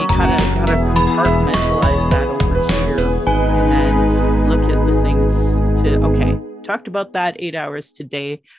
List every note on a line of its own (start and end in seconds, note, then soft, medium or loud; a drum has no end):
0.00 0.65 F#3 medium
0.00 0.63 A#3 medium
0.00 0.63 C#4 medium
0.00 0.65 C#4 medium
0.00 0.63 F#4 medium
0.00 0.65 A#4 medium
0.00 0.10 C#6 medium
0.09 0.30 F#1 loud
0.09 0.63 A#5 medium
0.09 closed hi-hat medium
0.09 mid tom medium
0.24 0.36 F#5 medium
0.38 0.69 F#1 loud
0.38 snare loud
0.38 closed hi-hat medium
0.67 1.07 E1 medium
0.67 3.24 E3 medium
0.67 3.23 B3 medium
0.67 3.24 B3 medium
0.67 3.23 E4 medium
0.67 3.23 G#4 medium
0.67 3.24 G#4 medium
0.67 0.79 E5 medium
0.67 closed hi-hat medium
0.96 1.55 B5 loud
0.96 closed hi-hat medium
1.25 1.45 E1 loud
1.25 1.37 E5 medium
1.25 closed hi-hat medium
1.53 1.74 E1 loud
1.53 1.78 D#5 medium
1.53 1.83 C#6 loud
1.53 snare loud
1.53 closed hi-hat medium
1.82 2.13 E1 medium
1.82 1.94 C#5 medium
1.82 2.94 B5 medium
1.82 kick medium
1.82 closed hi-hat medium
2.11 2.23 B4 medium
2.11 kick medium
2.11 closed hi-hat medium
2.40 2.60 E1 medium
2.40 kick medium
2.40 closed hi-hat medium
2.40 mid tom medium
2.55 2.67 B4 medium
2.69 2.89 E1 loud
2.69 2.81 C#5 medium
2.69 snare loud
2.69 closed hi-hat medium
2.98 3.18 E1 medium
2.98 3.10 B4 medium
2.98 closed hi-hat medium
3.26 6.33 G#1 medium
3.26 6.33 G#3 medium
3.26 6.33 B3 medium
3.26 6.33 D#4 medium
3.26 6.33 G#4 medium
3.26 6.33 B4 medium
3.26 4.96 B4 medium
3.26 6.57 G#5 medium